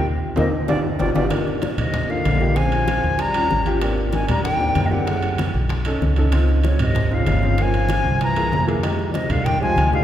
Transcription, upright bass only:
\new Staff \with { instrumentName = "Upright bass" } { \clef bass \time 4/4 \key g \phrygian \tempo 4 = 191 r4 ees,8 r8 g,,8 r8 g,,8 g,,8 | \key c \minor r4. ees,4. bes,,4~ | bes,,4. ees,4. aes,,4~ | aes,,4. ees,4. fis,4~ |
fis,4. b,,4. cis,4~ | cis,4. aes,,4. g,,4~ | g,,4. c,4. f,4~ | f,4. c,4. d,4 | }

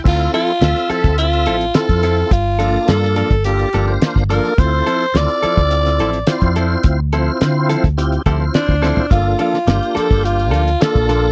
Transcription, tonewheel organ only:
\new Staff \with { instrumentName = "Tonewheel organ" } { \time 4/4 \key d \minor \tempo 4 = 106 <c' e' f' a'>8. r16 <c' f' a' e''>4.~ <c' f' a' e''>16 r16 <c' e' f' a'>4 | r8 <bes d' f' a'>4~ <bes d' f' a'>16 r16 <bes d' f' a'>8 <bes d' f' a'>16 <bes d' f' c''>8. <bes d' f' a'>8 | <c' e' f' a'>8. r16 <c' e' f' a'>4.~ <c' e' f' a'>16 r16 <c' e' f' c''>4~ | <c' e' f' c''>16 r16 <c' e' f' c''>4~ <c' e' f' c''>16 r16 <c' e' f' g'>8 <c' e' f' g'>16 <c' e' f' c''>8. <c' e' f' c''>8 |
<bes d' f' a'>8. r16 <bes d' f' g'>4.~ <bes d' f' g'>16 r16 <bes d' f' a'>4 | }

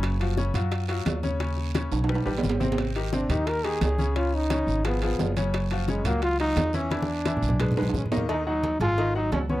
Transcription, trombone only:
\new Staff \with { instrumentName = "Trombone" } { \time 4/4 \key ees \minor \tempo 4 = 174 r1 | r1 | r4 d'8 ees'8 bes'8 aes'8 aes'4 | f'8 ees'4. ces'8 ces'4 r8 |
r4 aes8 bes8 f'8 ees'4 des'8 | d'2. des'8 bes8 | ees'8 ees'4 f'4 ees'8 des'8 ces'8 | }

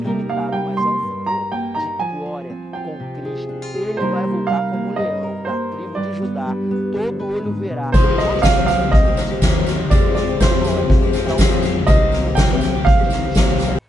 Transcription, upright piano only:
\new Staff \with { instrumentName = "Upright piano" } { \time 4/4 \key c \minor \tempo 4 = 122 r8 f''8 g''8 c'''4 bes''8 g''8 bes''8 | aes''4. g''2 r8 | c''4 f''4 ees''4 c''4 | d''2. r4 |
c''8 ees''8 f''8 f''8 ees''2 | d''8 d''8 c''2 r4 | ees''4 g''4 f''2 | }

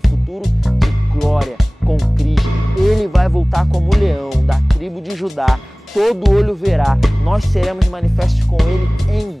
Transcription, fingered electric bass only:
\new Staff \with { instrumentName = "Fingered electric bass" } { \clef bass \time 4/4 \key b \dorian \tempo 4 = 77 b,,16 r16 a,,16 b,,16 gis,,8 fis,,16 r8 a,,16 a,,8 a,,8 fis,,16 r16 | b,,8 d,8 d,16 r16 cis,8 r2 | b,,16 r16 a,,16 b,,16 gis,,8 fis,,16 r8 a,,16 a,,8 a,,8 fis,,16 r16 | }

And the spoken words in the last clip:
futuro de glória com Cristo. Ele vai voltar como leão da tribo de Judá. Todo olho verá. Nós seremos manifestos com ele em